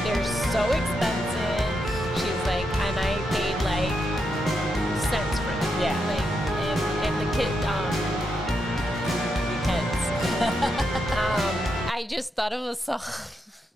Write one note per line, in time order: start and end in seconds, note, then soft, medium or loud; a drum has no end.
0.00 0.12 A#2 medium
0.00 0.12 D3 loud
0.00 0.13 F3 loud
0.00 0.13 A#3 medium
0.00 0.13 D4 loud
0.00 0.14 A#4 medium
0.00 0.44 D5 loud
0.13 0.41 A#2 medium
0.13 0.36 A#2 medium
0.13 0.42 D3 medium
0.13 0.42 F3 medium
0.13 0.42 A#3 medium
0.13 0.43 D4 medium
0.13 0.43 A#4 loud
0.13 kick medium
0.13 crash medium
0.42 0.65 A#1 loud
0.42 0.70 A#2 medium
0.42 0.70 D3 loud
0.42 0.71 F3 loud
0.42 0.71 A#3 medium
0.42 0.71 D4 loud
0.42 0.72 A#4 loud
0.42 0.96 C5 loud
0.42 kick loud
0.42 crash medium
0.71 0.94 F2 medium
0.71 0.98 A#2 medium
0.71 0.99 D3 medium
0.71 0.99 F3 medium
0.71 1.00 A#3 loud
0.71 1.00 D4 loud
0.71 1.00 A#4 medium
0.71 kick loud
0.71 crash medium
0.99 1.22 A#1 medium
0.99 1.27 A#2 medium
0.99 1.27 D3 medium
0.99 1.28 F3 medium
0.99 1.29 A#3 loud
0.99 1.29 D4 medium
0.99 1.53 A#4 medium
0.99 1.29 A#4 loud
0.99 snare loud
0.99 crash medium
1.28 1.51 E1 medium
1.28 1.56 A#2 medium
1.28 1.56 D3 medium
1.28 1.57 F3 medium
1.28 1.57 A#3 loud
1.28 1.57 D4 medium
1.28 1.57 A#4 medium
1.28 crash medium
1.56 1.80 F1 medium
1.56 1.84 F3 medium
1.56 1.86 C4 loud
1.56 1.86 F4 loud
1.56 1.86 A4 medium
1.56 1.84 C5 loud
1.56 kick loud
1.56 crash medium
1.85 2.09 F1 loud
1.85 2.13 F3 medium
1.85 2.15 C4 loud
1.85 2.14 F4 medium
1.85 2.73 A4 medium
1.85 2.15 A4 loud
1.85 kick medium
1.85 crash medium
2.02 snare soft
2.15 2.37 F1 medium
2.15 2.43 F3 medium
2.15 2.44 C4 loud
2.15 2.44 F4 medium
2.15 2.44 A4 loud
2.15 snare loud
2.15 crash medium
2.44 2.66 F1 medium
2.44 2.71 F3 medium
2.44 2.72 C4 medium
2.44 2.72 F4 loud
2.44 2.72 A4 medium
2.44 kick loud
2.44 crash medium
2.72 3.16 F1 loud
2.72 3.00 F3 loud
2.72 3.01 C4 loud
2.72 3.01 F4 loud
2.72 3.01 A4 loud
2.72 3.56 A4 medium
2.72 kick loud
2.72 crash medium
3.01 3.29 F3 medium
3.01 3.29 C4 medium
3.01 3.30 F4 medium
3.01 3.29 A4 loud
3.01 kick medium
3.01 crash medium
3.30 3.52 G1 loud
3.30 3.57 F3 medium
3.30 3.59 C4 loud
3.30 3.58 F4 medium
3.30 3.58 A4 loud
3.30 snare loud
3.30 crash medium
3.58 3.81 G#1 medium
3.58 3.88 G#2 loud
3.58 3.87 D#3 loud
3.58 3.89 G#3 loud
3.58 3.89 C4 loud
3.58 3.89 D#4 loud
3.58 3.90 G#4 loud
3.58 kick loud
3.58 crash loud
3.88 4.31 G#1 medium
3.88 4.16 G#2 medium
3.88 4.16 D#3 loud
3.88 4.17 G#3 loud
3.88 4.18 C4 loud
3.88 4.18 D#4 loud
3.88 4.19 G#4 medium
3.88 4.19 G#4 loud
3.88 crash medium
4.17 4.45 G#2 medium
4.17 4.44 D#3 loud
4.17 4.46 G#3 loud
4.17 4.46 C4 loud
4.17 4.47 D#4 medium
4.17 4.47 G#4 loud
4.17 4.47 A#4 loud
4.17 kick medium
4.17 crash medium
4.32 snare soft
4.45 4.67 G#1 medium
4.45 4.73 G#2 medium
4.45 4.73 D#3 medium
4.45 4.74 G#3 loud
4.45 4.74 C4 loud
4.45 4.75 D#4 loud
4.45 4.75 G#4 loud
4.45 4.75 C5 loud
4.45 snare loud
4.45 crash medium
4.73 5.02 G#2 medium
4.73 4.96 G#2 medium
4.73 5.02 D#3 medium
4.73 5.03 G#3 loud
4.73 5.03 C4 medium
4.73 5.03 D#4 medium
4.73 5.04 G#4 loud
4.73 5.63 A#4 loud
4.73 kick medium
4.73 crash medium
5.03 5.25 G#1 loud
5.03 5.29 G#2 loud
5.03 5.30 D#3 loud
5.03 5.30 G#3 loud
5.03 5.31 C4 loud
5.03 5.31 D#4 loud
5.03 5.31 G#4 loud
5.03 kick loud
5.03 crash medium
5.30 5.53 D#2 medium
5.30 5.58 G#2 medium
5.30 5.59 D#3 medium
5.30 5.59 G#3 loud
5.30 5.59 C4 loud
5.30 5.60 D#4 loud
5.30 5.59 G#4 loud
5.30 kick medium
5.30 crash medium
5.59 5.82 G#1 medium
5.59 5.87 G#2 loud
5.59 5.87 D#3 loud
5.59 5.88 G#3 loud
5.59 5.88 C4 loud
5.59 5.89 D#4 loud
5.59 5.89 G#4 loud
5.59 6.21 G#4 medium
5.59 snare loud
5.59 crash medium
5.88 6.11 F2 medium
5.88 6.16 G#2 medium
5.88 6.17 D#3 medium
5.88 6.17 G#3 medium
5.88 6.17 C4 loud
5.88 6.18 D#4 loud
5.88 6.18 G#4 loud
5.88 crash medium
6.18 6.39 G#1 medium
6.18 6.44 G#2 medium
6.18 6.45 D#3 loud
6.18 6.45 G#3 loud
6.18 6.45 C4 loud
6.18 6.45 D#4 loud
6.18 6.46 G#4 loud
6.18 6.48 A#4 medium
6.18 kick loud
6.18 crash medium
6.45 6.68 G#1 loud
6.45 6.73 G#2 loud
6.45 6.73 D#3 loud
6.45 6.74 G#3 medium
6.45 6.74 C4 loud
6.45 6.74 D#4 loud
6.45 6.75 G#4 loud
6.45 7.34 G#4 loud
6.45 kick medium
6.45 crash medium
6.62 snare soft
6.74 6.97 G#1 medium
6.74 7.01 G#2 medium
6.74 7.01 D#3 loud
6.74 7.02 G#3 medium
6.74 7.02 C4 medium
6.74 7.03 D#4 loud
6.74 7.03 G#4 medium
6.74 snare loud
6.74 crash medium
7.02 7.26 G#1 loud
7.02 7.30 G#2 medium
7.02 7.30 D#3 loud
7.02 7.31 G#3 medium
7.02 7.32 C4 medium
7.02 7.32 D#4 loud
7.02 7.32 G#4 medium
7.02 kick medium
7.02 crash medium
7.31 7.76 G#1 loud
7.31 7.60 G#2 loud
7.31 7.61 D#3 loud
7.31 7.61 G#3 loud
7.31 7.61 C4 loud
7.31 7.62 D#4 loud
7.31 7.62 G#4 loud
7.31 8.16 G#4 medium
7.31 kick loud
7.31 crash medium
7.61 7.89 G#2 medium
7.61 7.90 D#3 medium
7.61 7.90 G#3 medium
7.61 7.91 C4 medium
7.61 7.90 D#4 medium
7.61 7.91 G#4 loud
7.61 kick medium
7.61 crash medium
7.89 8.11 G#1 medium
7.89 8.17 G#2 medium
7.89 8.18 D#3 medium
7.89 8.19 G#3 loud
7.89 8.19 C4 medium
7.89 8.19 D#4 loud
7.89 8.20 G#4 loud
7.89 snare loud
7.89 crash medium
8.18 8.40 G#1 medium
8.18 8.46 G#2 medium
8.18 8.46 D#3 medium
8.18 8.47 G#3 medium
8.18 8.47 C4 medium
8.18 8.47 D#4 medium
8.18 8.47 G#4 medium
8.18 crash medium
8.47 8.91 A#1 medium
8.47 8.76 A#2 medium
8.47 8.76 D3 loud
8.47 8.78 F3 loud
8.47 8.77 A#3 loud
8.47 8.77 D4 medium
8.47 9.07 A#4 medium
8.47 8.78 A#4 loud
8.47 kick medium
8.47 crash medium
8.77 9.04 A#2 medium
8.77 9.05 D3 medium
8.77 9.06 F3 loud
8.77 9.06 A#3 loud
8.77 9.06 D4 loud
8.77 9.06 A#4 medium
8.77 kick medium
8.77 crash medium
8.93 snare soft
9.05 9.26 A#1 medium
9.05 9.33 A#2 loud
9.05 9.34 D3 medium
9.05 9.34 F3 medium
9.05 9.34 A#3 loud
9.05 9.35 D4 medium
9.05 9.35 A#4 medium
9.05 9.65 D5 medium
9.05 snare loud
9.05 clap medium
9.05 crash medium
9.35 9.63 A#2 medium
9.35 9.56 A#2 medium
9.35 9.63 D3 medium
9.35 9.63 F3 medium
9.35 9.64 A#3 medium
9.35 9.64 D4 medium
9.35 9.64 A#4 medium
9.35 kick loud
9.35 crash medium
9.64 9.85 A#1 loud
9.64 9.90 A#2 medium
9.64 9.91 D3 medium
9.64 9.92 F3 loud
9.64 9.92 A#3 loud
9.64 9.93 D4 loud
9.64 9.92 A#4 loud
9.64 10.17 C5 medium
9.64 kick loud
9.64 crash medium
9.91 10.14 F2 medium
9.91 10.19 A#2 medium
9.91 10.20 D3 medium
9.91 10.20 F3 loud
9.91 10.21 A#3 medium
9.91 10.21 D4 loud
9.91 10.21 A#4 loud
9.91 kick medium
9.91 crash medium
10.20 10.42 A#1 medium
10.20 10.48 A#2 loud
10.20 10.47 D3 medium
10.20 10.48 F3 medium
10.20 10.48 A#3 medium
10.20 10.49 D4 loud
10.20 10.73 A#4 medium
10.20 10.49 A#4 loud
10.20 snare loud
10.20 clap loud
10.20 crash medium
10.48 10.71 E1 loud
10.48 10.76 A#2 medium
10.48 10.76 D3 medium
10.48 10.76 F3 medium
10.48 10.77 A#3 loud
10.48 10.77 D4 medium
10.48 10.77 A#4 loud
10.48 crash medium
10.74 11.05 F3 medium
10.74 11.06 C4 loud
10.74 11.05 F4 loud
10.74 10.80 D5 medium
10.78 11.01 F1 medium
10.78 11.06 A4 loud
10.78 11.39 C5 loud
10.78 kick loud
10.78 crash medium
11.06 11.29 F1 medium
11.06 11.33 F3 loud
11.06 11.34 C4 loud
11.06 11.34 F4 loud
11.06 11.34 A4 loud
11.06 kick medium
11.06 crash medium
11.35 11.58 F1 medium
11.35 11.63 F3 medium
11.35 11.64 C4 medium
11.35 11.64 F4 loud
11.35 11.65 A4 loud
11.35 11.90 E5 medium
11.35 snare loud
11.35 clap medium
11.35 crash medium
11.64 11.87 F1 medium
11.64 11.90 F3 loud
11.64 11.90 C4 medium
11.64 11.90 F4 medium
11.64 11.90 A4 medium
11.64 kick medium
11.64 crash medium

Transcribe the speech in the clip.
They're so expensive. She's like, and I paid like cents for them. Yeah. Like and and the kid um the kids. um I just thought of a song